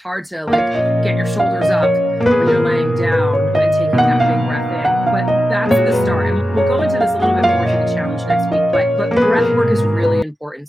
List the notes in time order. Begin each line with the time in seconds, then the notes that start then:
0.47 A#3
0.53 A#2 F3 C#4 F4 A#4 F5
0.58 C#5
0.75 D#5
1.39 F5
1.61 D#5
1.83 C#5
2.20 A#3
2.26 G#2 B2 D#3 B3 B4
2.31 G#4
2.47 A#4
3.12 B4
3.33 C#5
3.55 D#5
3.93 B2
3.98 B2 F#3 A#3 D#4 F#5 A#5
4.04 D#4
4.20 F5
4.85 F#5
5.06 F5
5.28 D#5
5.66 G#3
5.71 F#2 A#2 G#4 C#5
5.76 F#4
5.93 B4
6.57 C#5
6.79 D#5
7.00 F5
7.19 G#3 A#3 F#5
7.25 F#4
7.38 A#3
7.43 A#2 F3 C#4 F4 A#4 F5
7.49 C#5
7.65 D#5
8.30 F5
8.52 D#5
8.73 C#5
9.11 A#3
9.16 G#2 B2 G#3 B3 B4 A#5
9.22 G#4
9.38 A#4
10.03 B4